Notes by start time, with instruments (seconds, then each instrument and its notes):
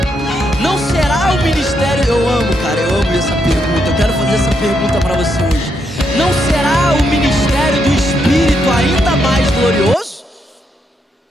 0.03 picked electric bass C#2, clean electric guitar C#3, lead electric guitar G#5, kick, floor tom
0.17 picked electric bass C#3
0.29 clean electric guitar G#3, lead electric guitar G#5
0.40 floor tom
0.53 picked electric bass C#3, clean electric guitar C#4, kick, snare
0.80 clean electric guitar C#3
0.89 floor tom, mid tom
1.02 picked electric bass C#2, clean electric guitar C#4, lead electric guitar F5, kick
1.15 floor tom
1.28 picked electric bass B1, clean electric guitar F4, lead electric guitar D#5
1.41 mid tom
1.52 clean electric guitar C#4, lead electric guitar C#5, kick, snare, mid tom
1.67 floor tom
1.78 clean electric guitar G#3, mid tom
1.91 picked electric bass B1
2.03 picked electric bass A1, clean electric guitar A2, lead electric guitar C5, kick, floor tom
2.15 picked electric bass A2
2.27 clean electric guitar A3
2.41 floor tom
2.52 picked electric bass A2, clean electric guitar C4, kick, snare
2.78 clean electric guitar E3
2.89 floor tom, mid tom
3.02 picked electric bass A1, clean electric guitar C4, lead electric guitar E5, kick
3.14 floor tom
3.28 picked electric bass F#1, clean electric guitar E4, lead electric guitar E5
3.50 clean electric guitar C4, lead electric guitar D#5, kick, snare, mid tom
3.63 floor tom
3.76 clean electric guitar A3, lead electric guitar E5, mid tom
3.91 picked electric bass D#2
4.01 picked electric bass C2, clean electric guitar C3, kick, floor tom
4.16 picked electric bass C3
4.28 clean electric guitar G3
4.39 floor tom
4.51 picked electric bass C3, clean electric guitar C4, kick, snare
4.75 clean electric guitar E3
4.89 floor tom, mid tom
5.01 picked electric bass C2, clean electric guitar C4, kick
5.14 floor tom
5.24 picked electric bass A1, clean electric guitar E4
5.39 mid tom
5.51 kick, crash
6.00 picked electric bass C#2, overdriven electric guitar C#3 F3 G#3 C#4, lead electric guitar C#5, kick, floor tom, crash
6.23 picked electric bass B1, overdriven electric guitar C#3 F3 G#3 C#4, clean electric guitar F3 G#3 C#4 F4, lead electric guitar C#5, mid tom
6.38 floor tom
6.49 overdriven electric guitar C#3 F3 G#3 C#4, picked electric bass C#3, clean electric guitar F3 G#3 C#4 F4, kick, snare
6.74 overdriven electric guitar C#3 F3 G#3 C#4, floor tom, mid tom
6.98 picked electric bass G#1, overdriven electric guitar C#3 F3 G#3 C#4, lead electric guitar F5, kick, floor tom
7.23 overdriven electric guitar C#3 F3 G#3 C#4, clean electric guitar F3 G#3 C#4 F4, lead electric guitar D#5
7.37 floor tom
7.48 picked electric bass B1, overdriven electric guitar C#3 F3 G#3 C#4, clean electric guitar F3 G#3 C#4 F4, lead electric guitar C#5, kick, snare
7.62 picked electric bass C#2
7.74 overdriven electric guitar C#3 F3 G#3 C#4
7.87 picked electric bass C#2, mid tom
7.98 overdriven electric guitar F#2 C#3 F#3 A#3 C#4, picked electric bass F#2, lead electric guitar C#5, kick, floor tom
8.20 overdriven electric guitar F#2 C#3, lead electric guitar C#5
8.24 picked electric bass D#2, overdriven electric guitar F#3 A#3 C#4, clean electric guitar F#3 A#3 C#4 F#4, mid tom
8.36 floor tom
8.48 overdriven electric guitar F#2 C#3 F#3 A#3 C#4, picked electric bass F#3, clean electric guitar F#3 A#3 C#4 F#4, kick, snare
8.73 overdriven electric guitar F#2 C#3 F#3 A#3 C#4, floor tom, mid tom
8.79 lead electric guitar B4
8.96 picked electric bass C#2, overdriven electric guitar F#2 C#3 F#3 A#3 C#4, lead electric guitar E5, kick, floor tom
9.20 overdriven electric guitar F#2, clean electric guitar F#4, lead electric guitar D#5
9.24 overdriven electric guitar C#3 F#3 A#3 C#4, clean electric guitar F#3 A#3 C#4
9.36 floor tom
9.45 picked electric bass D#2, overdriven electric guitar F#2 C#3 F#3, lead electric guitar C#5, kick, snare, mid tom
9.49 clean electric guitar F#3 A#3 C#4 F#4, overdriven electric guitar A#3 C#4
9.62 picked electric bass F#2
9.72 overdriven electric guitar F#2 C#3 F#3 A#3 C#4
9.86 picked electric bass F#2, mid tom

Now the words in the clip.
Não será o ministério, eu amo, cara, eu amo essa pergunta. Eu quero fazer essa pergunta para você hoje. Não será o ministério do Espírito ainda mais glorioso?